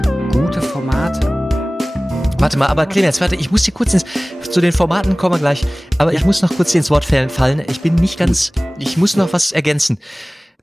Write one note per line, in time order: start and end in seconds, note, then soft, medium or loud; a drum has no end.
0.00 0.37 C2 loud
0.00 0.68 A#3 medium
0.00 0.69 D4 medium
0.00 0.69 E4 medium
0.00 0.69 G4 medium
0.00 muted clean electric guitar stroke soft
0.00 kick loud
0.00 closed hi-hat medium
0.06 0.32 C5 loud
0.18 0.33 A#3 medium
0.18 0.33 E4 medium
0.18 0.34 G4 medium
0.18 0.33 C5 medium
0.33 0.45 A#3 medium
0.33 0.45 E4 medium
0.33 0.46 G4 medium
0.33 0.46 C5 medium
0.33 0.77 D5 loud
0.33 kick medium
0.33 closed hi-hat medium
0.48 0.59 A#1 loud
0.48 muted clean electric guitar stroke medium
0.62 muted clean electric guitar stroke soft
0.62 snare loud
0.62 closed hi-hat medium
0.77 0.91 A#3 medium
0.77 0.92 E4 medium
0.77 0.92 G4 medium
0.77 0.89 C5 loud
0.77 0.92 C5 medium
0.92 1.23 D2 medium
0.92 1.04 A#3 medium
0.92 1.04 E4 medium
0.92 1.04 G4 medium
0.92 1.05 C5 medium
0.92 1.20 E5 medium
0.92 kick medium
0.92 open hi-hat medium
1.07 muted clean electric guitar stroke medium
1.07 closed hi-hat medium
1.21 1.43 C2 loud
1.21 1.80 A#3 medium
1.21 1.80 D4 medium
1.21 1.80 E4 medium
1.21 1.80 G4 medium
1.21 2.36 E5 loud
1.21 muted clean electric guitar stroke soft
1.21 kick loud
1.21 closed hi-hat medium
1.37 muted clean electric guitar stroke medium
1.51 1.66 A#3 medium
1.51 1.66 E4 medium
1.51 1.66 G4 medium
1.51 1.66 D5 medium
1.51 kick loud
1.51 closed hi-hat medium
1.66 muted clean electric guitar stroke soft
1.80 snare loud
1.80 closed hi-hat loud
1.95 2.06 C2 loud
1.95 muted clean electric guitar stroke soft
2.09 2.21 D#1 loud
2.09 2.25 A#3 medium
2.09 2.25 E4 medium
2.09 2.25 G4 medium
2.09 2.24 C5 medium
2.09 open hi-hat medium
2.24 2.35 E1 medium
2.24 muted clean electric guitar stroke soft
2.24 kick medium
2.24 closed hi-hat soft
2.39 muted clean electric guitar stroke soft
2.39 kick loud
2.39 closed hi-hat medium
2.54 2.67 C4 medium
2.54 2.68 F4 medium
2.54 2.69 A4 medium
2.54 2.69 D5 medium
2.69 2.80 C4 medium
2.69 2.81 F4 medium
2.69 2.81 A4 medium
2.69 2.81 D5 medium
2.69 kick medium
2.69 closed hi-hat medium
2.83 muted clean electric guitar stroke medium
2.98 muted clean electric guitar stroke soft
2.98 snare loud
2.98 closed hi-hat medium
3.12 3.26 C4 medium
3.12 3.26 F4 medium
3.12 3.27 A4 medium
3.12 3.27 D5 medium
3.27 3.39 C4 medium
3.27 3.39 F4 medium
3.27 3.39 A4 medium
3.27 3.40 D5 medium
3.27 kick medium
3.27 closed hi-hat medium
3.42 muted clean electric guitar stroke soft
3.42 closed hi-hat medium
3.57 muted clean electric guitar stroke soft
3.57 kick loud
3.57 closed hi-hat medium
3.72 muted clean electric guitar stroke soft
3.86 4.01 C4 medium
3.86 4.01 F4 medium
3.86 4.00 A4 medium
3.86 4.00 E5 medium
3.86 kick medium
3.86 closed hi-hat medium
4.01 muted clean electric guitar stroke soft
4.15 muted clean electric guitar stroke soft
4.15 snare loud
4.15 closed hi-hat medium
4.30 4.44 C4 medium
4.30 4.44 F4 medium
4.30 4.46 A4 medium
4.30 4.45 D5 medium
4.45 4.57 C4 medium
4.45 4.57 F4 medium
4.45 4.57 A#4 medium
4.45 4.58 D5 medium
4.45 closed hi-hat medium
4.60 muted clean electric guitar stroke soft
4.60 closed hi-hat soft
4.74 muted clean electric guitar stroke soft
4.74 kick loud
4.74 closed hi-hat medium
4.88 5.02 C4 medium
4.88 5.03 F4 medium
4.88 5.04 A#4 medium
4.88 5.04 D5 medium
5.03 5.15 C4 medium
5.03 5.16 F4 medium
5.03 5.16 A#4 medium
5.03 5.16 D5 medium
5.03 kick medium
5.03 closed hi-hat medium
5.19 muted clean electric guitar stroke soft
5.33 muted clean electric guitar stroke soft
5.33 snare medium
5.33 closed hi-hat medium
5.47 5.60 C4 medium
5.47 5.61 F4 medium
5.47 5.62 A#4 medium
5.47 5.62 D5 medium
5.62 5.74 C4 medium
5.62 5.74 F4 medium
5.62 5.74 A#4 medium
5.62 5.75 D5 medium
5.62 kick medium
5.62 closed hi-hat medium
5.77 muted clean electric guitar stroke soft
5.91 muted clean electric guitar stroke soft
5.91 kick loud
5.91 closed hi-hat medium
6.06 muted clean electric guitar stroke soft
6.20 6.36 C4 medium
6.20 6.35 F4 medium
6.20 6.35 A#4 medium
6.20 6.34 E5 medium
6.20 kick medium
6.20 closed hi-hat medium
6.35 muted clean electric guitar stroke soft
6.50 muted clean electric guitar stroke soft
6.50 snare loud
6.50 closed hi-hat medium
6.64 6.79 C4 medium
6.64 6.79 F4 medium
6.64 6.79 A#4 medium
6.64 6.80 D5 medium
6.80 muted clean electric guitar stroke soft
6.80 closed hi-hat medium
6.94 muted clean electric guitar stroke soft
6.94 kick medium
7.09 muted clean electric guitar stroke soft
7.09 kick loud
7.09 closed hi-hat medium
7.23 7.37 C4 medium
7.23 7.38 F4 medium
7.23 7.38 A4 medium
7.23 7.39 D5 medium
7.38 7.50 C4 medium
7.38 7.51 F4 medium
7.38 7.51 A4 medium
7.38 7.51 D5 medium
7.38 kick medium
7.38 closed hi-hat medium
7.53 muted clean electric guitar stroke soft
7.68 muted clean electric guitar stroke soft
7.68 snare loud
7.68 closed hi-hat medium
7.82 7.96 C4 medium
7.82 7.97 F4 medium
7.82 7.97 A4 medium
7.82 7.98 D5 medium
7.97 8.09 C4 medium
7.97 8.10 F4 medium
7.97 8.10 A4 medium
7.97 8.10 D5 medium
7.97 kick medium
7.97 closed hi-hat medium
8.12 muted clean electric guitar stroke soft
8.27 muted clean electric guitar stroke soft
8.27 kick loud
8.27 closed hi-hat medium
8.41 muted clean electric guitar stroke soft
8.56 8.71 C4 medium
8.56 8.71 F4 medium
8.56 8.70 A4 medium
8.56 8.70 E5 medium
8.56 kick medium
8.56 closed hi-hat medium
8.71 muted clean electric guitar stroke soft
8.86 snare loud
8.86 closed hi-hat medium
9.00 muted clean electric guitar stroke medium
9.14 9.30 C4 medium
9.14 9.29 F4 medium
9.14 9.29 A#4 medium
9.14 9.28 D5 medium
9.14 closed hi-hat medium
9.29 muted clean electric guitar stroke medium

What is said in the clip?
gute Formate. Gute warte mal, aber Clemens, warte, ich muss dir kurz ins, zu den Formaten kommen wir gleich, aber ja. ich muss noch kurz ins Wort fallen. Ich bin nicht ganz, Gut. ich muss noch was ergänzen.